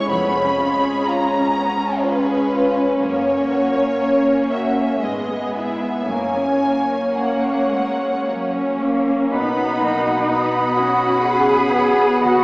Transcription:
0.00 0.14 E2 medium
0.00 2.97 G#3 soft
0.00 0.58 C#4 soft
0.00 1.07 G#4 soft
0.00 1.54 C#5 soft
0.00 2.97 C#5 medium
0.00 0.14 E5 soft
0.09 0.88 F1 medium
0.09 0.88 F2 medium
0.09 3.06 F2 medium
0.09 0.32 B3 medium
0.09 5.03 C#4 medium
0.09 1.04 B5 medium
0.35 0.59 C#4 soft
0.59 3.50 C#4 soft
0.59 0.83 F4 soft
0.83 1.07 G#4 soft
1.06 1.31 F4 soft
1.06 2.51 G#4 soft
1.06 2.02 A#5 medium
1.32 1.55 C#4 soft
1.55 1.79 B3 soft
1.55 4.50 C#5 soft
1.79 2.03 C#4 soft
2.02 2.27 F4 soft
2.02 3.01 B4 medium
2.02 3.06 G#5 soft
2.27 2.51 G#4 soft
2.52 2.77 F4 soft
2.52 3.06 G#4 soft
2.76 3.01 C#4 soft
3.00 3.81 F#1 medium
3.00 3.81 F#2 medium
3.00 5.07 F#2 medium
3.00 4.98 A#3 soft
3.00 3.24 A#3 soft
3.00 4.99 C#5 soft
3.00 4.51 C#5 medium
3.26 3.50 C#4 soft
3.51 5.07 C#4 soft
3.51 3.76 F#4 soft
3.76 4.01 C#4 soft
4.01 4.26 A#3 soft
4.01 5.07 A#4 soft
4.28 4.52 C#4 soft
4.51 4.78 F#4 soft
4.51 5.07 C#5 soft
4.51 5.03 E5 medium
4.78 5.03 C#4 soft
5.02 5.88 G#1 soft
5.02 5.88 G#2 soft
5.02 6.13 G#2 soft
5.02 6.09 G#3 soft
5.02 5.28 G#3 soft
5.02 6.09 B3 soft
5.02 6.09 G#4 soft
5.02 5.55 D#5 soft
5.31 5.56 B3 soft
5.55 6.13 E4 soft
5.55 5.82 E4 soft
5.55 6.13 B4 soft
5.55 6.07 E5 soft
5.82 6.09 B3 soft
6.08 6.98 F#1 soft
6.08 9.36 F#2 soft
6.08 6.98 F#2 medium
6.08 9.08 A#3 soft
6.08 6.35 A#3 soft
6.08 9.11 C#4 soft
6.08 9.08 C#5 soft
6.08 7.19 G#5 medium
6.36 6.64 C#4 soft
6.64 9.36 A#3 soft
6.64 6.92 A#3 soft
6.90 7.18 C#4 soft
7.19 7.46 A#3 soft
7.19 7.69 A#3 soft
7.19 8.27 C#5 soft
7.19 8.81 F#5 soft
7.47 7.74 C#4 soft
7.73 8.27 G#3 soft
7.73 8.00 A#3 soft
7.73 9.36 A#4 soft
8.01 8.28 C#4 soft
8.27 8.81 F#3 soft
8.27 8.54 A#3 soft
8.27 9.28 C#4 medium
8.27 9.36 C#5 soft
8.53 8.80 C#4 soft
8.80 9.32 A#3 soft
8.80 9.08 A#3 soft
8.80 9.36 C#4 soft
9.08 9.32 C#4 soft
9.31 12.19 B1 medium
9.31 12.27 B2 medium
9.31 9.77 B3 soft
9.31 12.43 B3 medium
9.31 10.76 D#4 medium
9.31 12.43 F#4 medium
9.31 9.83 B4 medium
9.31 12.43 F#5 soft
9.31 12.43 B5 medium
9.31 10.26 B5 soft
9.80 12.43 F#3 soft
9.80 10.29 A#3 medium
9.80 10.31 F#4 soft
10.29 10.76 B3 medium
10.29 11.73 B4 soft
10.29 11.27 D#5 medium
10.29 12.19 B5 medium
10.76 11.24 C#4 medium
10.76 11.23 F#4 medium
10.76 12.43 F#4 soft
11.24 11.72 C#4 medium
11.24 12.23 G#4 medium
11.24 11.73 B4 soft
11.24 12.43 D#5 soft
11.71 12.23 B3 medium
11.71 12.43 B4 soft
11.71 12.21 C#5 medium
12.22 12.43 D#2 medium
12.22 12.43 D#3 medium
12.22 12.43 B3 medium
12.22 12.43 F#4 medium
12.22 12.43 D#5 medium
12.22 12.43 F#5 medium

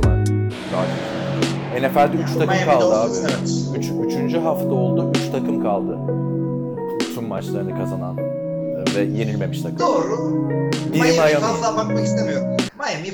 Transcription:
0.00 0.48 G#2 loud
0.00 0.46 G#3 medium
0.00 0.46 B3 medium
0.00 0.45 D#4 medium
0.00 0.25 F#4 medium
0.00 0.48 G#4 medium
0.00 kick loud
0.00 closed hi-hat medium
0.26 0.48 F#4 medium
0.26 closed hi-hat medium
0.50 7.90 C#3 medium
0.50 7.90 F#3 medium
0.50 9.76 B3 medium
0.50 7.90 E4 medium
0.50 downlifter medium
0.73 1.39 C#5 medium
1.42 snare loud
2.36 3.01 B4 medium
3.06 3.28 A#4 medium
3.29 snare loud
3.76 3.98 G#4 medium
3.99 4.21 A#4 medium
4.45 5.11 C#5 medium
5.15 snare loud
6.08 6.74 B4 loud
6.77 6.99 A#4 medium
7.00 7.44 G#4 medium
7.00 snare loud
7.47 7.69 F#4 medium
7.71 7.93 E4 medium
7.94 11.62 C#3 medium
7.94 11.62 E3 medium
7.94 12.69 D#4 medium
8.18 8.83 C#5 medium
8.87 snare loud
9.80 11.64 C#4 medium
9.80 10.46 B4 loud
10.50 10.72 A#4 medium
10.73 snare loud
11.19 11.41 G#4 medium
11.43 11.65 A#4 medium
11.65 12.69 B2 medium
11.65 12.69 F#3 medium
11.65 12.69 G#3 medium
11.90 12.55 C#5 medium
12.59 snare loud

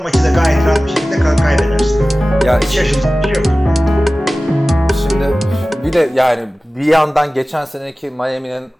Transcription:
0.13 0.33 C#2 loud
0.13 1.17 C#3 loud
0.13 0.31 F#4 loud
0.13 closed hi-hat medium
0.34 0.84 C#2 loud
0.34 1.36 E3 medium
0.34 0.64 E4 medium
0.45 closed hi-hat medium
0.55 1.57 G#3 medium
0.66 0.84 G#4 medium
0.76 1.79 C#4 medium
0.76 cross-stick loud
0.76 closed hi-hat medium
0.87 0.95 F#4 medium
0.96 1.14 E4 medium
0.96 snare loud
0.96 closed hi-hat medium
1.17 1.37 C#2 loud
1.17 1.56 E4 medium
1.38 1.58 C#2 loud
1.38 1.79 E3 medium
1.38 closed hi-hat medium
1.58 2.48 G#1 loud
1.58 1.79 G#3 medium
1.58 1.76 G#4 medium
1.58 cross-stick loud
1.58 closed hi-hat medium
1.79 2.83 C3 medium
1.79 1.97 G#4 loud
1.79 closed hi-hat medium
2.00 3.02 D#3 medium
2.00 2.30 C5 medium
2.10 closed hi-hat medium
2.21 3.22 G#3 medium
2.31 2.49 C#5 medium
2.41 3.45 C4 medium
2.41 cross-stick loud
2.41 closed hi-hat medium
2.52 3.41 F#1 loud
2.52 2.70 C5 medium
2.62 snare loud
2.62 closed hi-hat medium
2.72 2.90 G#4 medium
2.93 3.02 C5 medium
2.93 closed hi-hat medium
3.03 3.45 D#3 medium
3.03 3.21 D#5 medium
3.24 3.45 G#3 medium
3.24 3.42 G#4 medium
3.24 cross-stick loud
3.35 closed hi-hat medium
3.44 3.64 C#2 loud
3.44 4.48 C#3 loud
3.44 3.62 F#4 medium
3.44 closed hi-hat medium
3.65 4.16 C#2 loud
3.65 4.67 E3 medium
3.65 3.95 E4 medium
3.76 closed hi-hat medium
3.86 4.88 G#3 loud
3.97 4.15 G#4 medium
4.06 5.10 C#4 medium
4.06 cross-stick loud
4.06 closed hi-hat medium
4.18 4.26 F#4 medium
4.27 4.45 E4 medium
4.27 snare loud
4.27 closed hi-hat medium
4.48 4.68 C#3 loud
4.48 4.87 E4 medium
4.68 4.89 C#2 loud
4.68 5.10 E3 medium
4.68 closed hi-hat medium
4.89 5.32 F#1 loud
4.89 5.10 G#3 medium
4.89 5.07 G#4 medium
4.89 cross-stick loud
4.89 closed hi-hat medium
5.10 6.14 F#3 loud
5.10 5.28 G#4 loud
5.10 closed hi-hat medium
5.30 5.41 A2 loud
5.30 6.33 G#3 medium
5.30 5.60 C5 medium
5.41 5.62 F#2 loud
5.41 closed hi-hat medium
5.51 6.53 A3 loud
5.62 5.80 C#5 medium
5.72 6.76 C#4 medium
5.72 cross-stick loud
5.72 closed hi-hat medium
5.83 5.92 F#1 loud
5.83 6.01 A4 medium
5.93 snare loud
5.93 closed hi-hat medium
6.04 6.22 F#4 medium
6.25 6.73 G#4 medium
6.25 closed hi-hat medium
6.29 closed hi-hat medium
6.34 6.76 G#3 medium
6.34 closed hi-hat medium
6.40 closed hi-hat medium
6.55 6.76 A3 medium
6.55 cross-stick loud
6.66 closed hi-hat medium

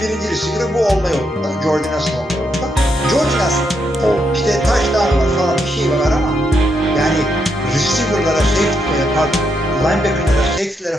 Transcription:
0.00 0.37 D#2 medium
0.00 2.77 D#3 medium
0.00 0.88 A#3 medium
0.00 1.35 D#4 medium
0.00 0.41 G4 medium
0.00 2.73 G4 medium
0.00 2.74 A#4 medium
0.00 2.73 D#5 medium
0.00 0.88 A#5 medium
0.42 0.84 D#2 loud
0.42 2.86 G4 medium
0.89 1.31 D#2 loud
0.89 1.82 A#3 medium
0.89 2.75 C6 medium
0.89 kick medium
0.89 snare soft
0.89 closed hi-hat medium
1.13 snare soft
1.36 1.77 G2 medium
1.36 2.28 D#4 soft
1.83 2.24 D#2 medium
1.83 2.86 A#3 soft
1.83 closed hi-hat medium
2.06 snare medium
2.30 2.71 C2 medium
2.30 2.86 D#4 medium
2.30 snare medium
2.54 snare medium
2.75 3.18 C#2 loud
2.75 3.23 C#3 medium
2.75 4.62 C#3 medium
2.75 3.24 G#3 medium
2.75 3.23 C4 loud
2.75 10.58 F4 medium
2.75 3.20 F4 medium
2.75 6.48 C5 medium
2.75 6.48 F5 medium
2.75 6.28 A#5 medium
2.75 10.23 C6 medium
2.75 kick loud
2.75 crash loud
2.75 ride soft
3.00 3.47 C4 medium
3.05 5.09 D#6 medium
3.21 3.65 C#2 loud
3.21 4.68 C4 medium
3.21 4.63 F4 medium
3.21 3.69 F4 medium
3.26 4.64 G#3 soft
3.34 6.80 F6 medium
3.47 3.93 C4 medium
3.70 4.12 C#2 loud
3.70 4.39 F4 medium
3.70 4.61 A#4 loud
3.70 snare loud
3.70 ride medium
3.70 tambourine medium
3.94 4.87 C4 medium
4.17 4.59 C#2 loud
4.17 6.05 G#3 medium
4.40 5.10 F4 medium
4.61 5.05 C#2 loud
4.61 6.50 C#3 medium
4.61 6.61 C#3 medium
4.61 6.52 G#3 medium
4.61 kick loud
4.61 ride medium
4.66 6.52 C4 medium
4.66 5.15 G#4 loud
4.71 6.53 F4 medium
4.87 5.34 C4 medium
5.11 5.52 F2 medium
5.11 5.56 F4 medium
5.11 5.62 G4 medium
5.11 6.94 D#6 soft
5.11 kick loud
5.34 5.81 C4 medium
5.57 5.99 C#2 loud
5.57 6.27 F4 medium
5.57 6.09 F4 loud
5.57 snare loud
5.57 ride medium
5.57 tambourine medium
5.81 6.75 C4 medium
6.05 6.46 G1 medium
6.05 6.52 G#3 medium
6.05 7.94 D#4 medium
6.05 kick medium
6.28 6.61 F4 medium
6.51 6.93 G#1 loud
6.51 6.98 G#2 medium
6.51 6.98 D#3 medium
6.51 6.99 G3 medium
6.51 8.39 G#3 medium
6.51 6.98 C4 medium
6.51 6.96 D#4 medium
6.51 10.23 D#5 medium
6.51 10.23 G5 medium
6.51 kick loud
6.51 ride soft
6.76 7.21 D#4 medium
6.97 7.40 G#1 loud
6.97 8.43 C4 soft
6.97 8.38 D#4 medium
6.97 7.44 G4 medium
6.97 10.51 G6 soft
7.02 8.39 G3 soft
7.22 7.68 D#4 medium
7.45 7.87 G#1 loud
7.45 8.15 G4 medium
7.45 snare loud
7.45 ride medium
7.45 tambourine medium
7.69 8.62 D#4 medium
7.92 8.34 G#1 medium
7.92 9.80 C4 medium
8.16 8.85 G4 medium
8.37 8.81 G#1 loud
8.37 10.26 D#3 medium
8.37 10.27 G3 medium
8.37 10.58 G#3 medium
8.37 kick medium
8.37 ride medium
8.43 10.28 C4 medium
8.43 10.29 D#4 medium
8.63 9.09 D#4 medium
8.86 9.27 C2 medium
8.86 9.32 G4 medium
9.10 9.56 D#4 medium
9.33 9.75 G#1 loud
9.33 10.03 G4 medium
9.33 10.58 C6 medium
9.33 snare loud
9.33 ride medium
9.33 tambourine medium
9.57 10.36 D#4 medium
9.80 10.21 C2 loud
9.80 10.51 C4 medium
10.04 10.36 G4 medium
10.26 10.58 C#2 loud
10.26 10.58 C#3 medium
10.26 10.58 G#3 loud
10.26 10.58 C4 loud
10.26 10.58 F4 loud
10.26 10.58 C5 medium
10.26 10.58 F5 medium
10.26 10.58 C6 medium
10.26 kick loud
10.26 ride soft
10.51 10.58 C4 medium

